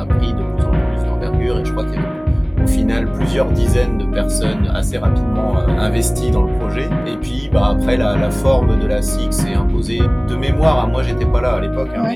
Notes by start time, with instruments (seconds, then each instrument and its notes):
Already playing: tine electric piano G3 G#3 C4 D4 D#4
0.07 fingered electric bass G#1, tine electric piano F#3 A#3 B3, tenor saxophone B3, kick, closed hi-hat
0.11 tine electric piano D#4
0.28 closed hi-hat
0.37 tine electric piano F#3 A#3 B3, closed hi-hat
0.42 tine electric piano F4
0.58 fingered electric bass A#1, tenor saxophone D#4, kick, closed hi-hat
0.70 tine electric piano F#3 A#3 B3, tenor saxophone F4, snare, closed hi-hat
0.74 tine electric piano D#4, cross-stick
0.90 closed hi-hat
1.04 closed hi-hat
1.20 fingered electric bass G#1, tenor saxophone F#4, closed hi-hat
1.34 kick, closed hi-hat
1.51 snare, closed hi-hat
1.63 tenor saxophone D#4, closed hi-hat
1.83 closed hi-hat
1.96 tenor saxophone D#4, cross-stick, snare, closed hi-hat
2.14 closed hi-hat
2.27 fingered electric bass G#1, kick, closed hi-hat
2.44 closed hi-hat
2.55 fingered electric bass F1, tine electric piano G3 G#3 C4, kick, closed hi-hat
2.59 tenor saxophone C4, tine electric piano D#4
2.86 tine electric piano G3 G#3 C4, closed hi-hat
2.91 tine electric piano F4
3.06 fingered electric bass G#1, tenor saxophone D#4, closed hi-hat
3.17 tine electric piano G3 G#3 C4, tenor saxophone F4, snare
3.21 tine electric piano D4, cross-stick, closed hi-hat
3.28 tine electric piano D#4
3.37 closed hi-hat
3.50 kick, closed hi-hat
3.66 fingered electric bass F1, tenor saxophone G4, kick, closed hi-hat
3.82 closed hi-hat
4.12 tenor saxophone D#4, closed hi-hat
4.31 closed hi-hat
4.43 tenor saxophone F4, cross-stick, snare, closed hi-hat
4.60 kick, closed hi-hat
4.74 fingered electric bass G1, closed hi-hat
4.91 closed hi-hat
5.02 fingered electric bass G#1, tine electric piano F#3 A#3 B3, kick, closed hi-hat
5.06 tenor saxophone B3, tine electric piano D#4
5.32 tine electric piano F#3 A#3 B3, closed hi-hat
5.37 tine electric piano F4
5.52 fingered electric bass A#1, tenor saxophone D#4, kick, closed hi-hat
5.65 tine electric piano F#3 A#3 B3, tenor saxophone F4, snare, closed hi-hat
5.69 tine electric piano D#4, cross-stick
5.84 closed hi-hat
5.99 closed hi-hat
6.15 fingered electric bass G#1, tenor saxophone F#4, closed hi-hat
6.28 kick, closed hi-hat
6.47 snare
6.59 tenor saxophone D#4, closed hi-hat
6.78 closed hi-hat
6.90 tenor saxophone D#4, cross-stick, snare, closed hi-hat
7.09 closed hi-hat
7.22 fingered electric bass G#1, closed hi-hat
7.39 closed hi-hat
7.50 fingered electric bass F1, tine electric piano G3 G#3 C4, tenor saxophone C4, kick, closed hi-hat
7.55 tine electric piano D#4
7.81 tine electric piano G3 G#3 C4, closed hi-hat
7.85 tine electric piano F4
8.01 fingered electric bass G#1, tenor saxophone D#4, closed hi-hat
8.12 tine electric piano G3 G#3 C4, tenor saxophone F4, snare
8.16 tine electric piano D4, cross-stick, closed hi-hat
8.23 tine electric piano D#4
8.32 closed hi-hat
8.45 kick, closed hi-hat
8.61 fingered electric bass F1, tenor saxophone G4, kick, closed hi-hat
8.76 closed hi-hat
9.06 tenor saxophone D#4, closed hi-hat
9.25 closed hi-hat
9.38 tenor saxophone F4, cross-stick, snare, closed hi-hat
9.55 kick, closed hi-hat
9.69 fingered electric bass G1, closed hi-hat
9.86 closed hi-hat
9.96 fingered electric bass G#1, tine electric piano F#3 A#3 B3, tenor saxophone B3, kick, closed hi-hat
10.01 tine electric piano D#4
10.18 closed hi-hat
10.27 tine electric piano F#3 A#3 B3, closed hi-hat
10.32 tine electric piano F4
10.48 fingered electric bass A#1, tenor saxophone D#4, kick, closed hi-hat
10.59 tine electric piano F#3 A#3 B3, tenor saxophone F4, snare, closed hi-hat
10.64 tine electric piano D#4, cross-stick
10.79 closed hi-hat
10.94 closed hi-hat
11.10 fingered electric bass G#1, tenor saxophone F#4, closed hi-hat
11.23 kick, closed hi-hat
11.41 closed hi-hat
11.53 tenor saxophone D#4, closed hi-hat
11.73 closed hi-hat
11.86 tenor saxophone D#4, closed hi-hat
12.04 snare, closed hi-hat